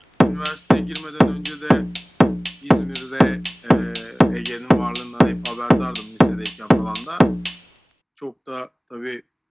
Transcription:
0.20 kick loud
0.45 open hi-hat medium
0.70 kick loud
0.95 open hi-hat medium
1.20 kick loud
1.45 open hi-hat medium
1.70 kick loud
1.95 open hi-hat medium
2.20 kick loud
2.45 open hi-hat loud
2.70 kick loud
2.95 open hi-hat medium
3.20 kick loud
3.45 open hi-hat loud
3.70 kick loud
3.95 open hi-hat medium
4.20 kick loud
4.45 open hi-hat loud
4.70 kick loud
4.95 open hi-hat medium
5.20 kick loud
5.45 open hi-hat loud
5.70 kick loud
5.95 open hi-hat medium
6.20 kick loud
6.45 open hi-hat loud
6.70 kick loud
6.95 open hi-hat medium
7.20 kick loud
7.45 open hi-hat loud

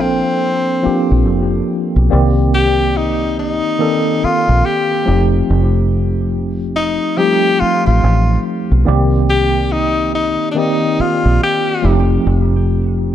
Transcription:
0.00 0.22 A#1 medium
0.00 0.83 F3 medium
0.00 0.83 A#3 medium
0.00 0.84 C4 medium
0.00 1.27 C4 medium
0.00 0.85 D4 medium
0.00 2.12 A4 medium
0.83 1.92 F3 medium
0.83 1.92 A#3 medium
0.83 1.92 C4 medium
0.83 1.93 D4 medium
0.83 1.93 G4 medium
0.83 muted fingered electric bass stroke soft
1.11 1.28 A#1 medium
1.28 1.60 F1 medium
1.96 2.08 B1 medium
2.09 2.17 D3 medium
2.09 3.52 A#3 medium
2.09 3.52 C4 medium
2.09 3.53 G4 medium
2.09 3.53 D5 medium
2.13 3.60 C2 loud
2.13 3.55 D#3 medium
2.54 2.98 G4 loud
2.97 3.38 D#4 medium
3.39 4.26 D#4 medium
3.78 5.06 D#3 medium
3.78 5.06 A#3 medium
3.78 5.05 C4 medium
3.78 5.07 A4 medium
3.78 5.07 D5 medium
4.24 4.67 F4 loud
4.24 muted fingered electric bass stroke soft
4.49 4.61 A#1 loud
4.66 5.32 G4 medium
5.05 5.41 F1 loud
5.05 6.48 F3 medium
5.05 6.48 A3 medium
5.05 6.48 C4 medium
5.05 6.49 D#4 medium
5.05 6.49 G4 medium
5.50 6.98 F1 loud
6.76 7.19 D#4 loud
7.17 8.59 F3 medium
7.17 7.25 G3 medium
7.17 8.60 C4 medium
7.17 8.60 D#4 medium
7.17 7.62 G4 loud
7.17 8.61 G4 medium
7.24 8.63 A3 medium
7.60 7.85 F4 loud
7.60 muted fingered electric bass stroke soft
7.86 8.00 A1 medium
7.86 8.41 F4 medium
8.04 8.36 A1 loud
8.71 8.84 B1 medium
8.85 10.36 C2 loud
8.85 10.28 D#3 medium
8.85 10.28 A#3 medium
8.85 10.28 C4 medium
8.85 10.29 G4 loud
8.85 10.29 D5 medium
9.30 9.74 G4 loud
9.72 10.14 D#4 loud
10.15 10.48 D#4 medium
10.52 11.82 D#3 medium
10.52 11.82 A#3 medium
10.52 10.60 D4 medium
10.56 11.82 C4 medium
10.56 11.02 D#4 medium
10.56 11.83 G4 medium
10.56 11.83 D5 medium
11.00 11.41 F4 loud
11.00 muted fingered electric bass stroke soft
11.25 11.38 A#1 medium
11.43 12.05 G4 medium
11.82 12.17 F1 medium
11.82 13.14 F3 medium
11.82 13.14 A3 medium
11.82 13.14 C4 medium
11.82 13.14 D#4 medium
11.82 13.14 G4 medium
12.27 13.14 F1 loud

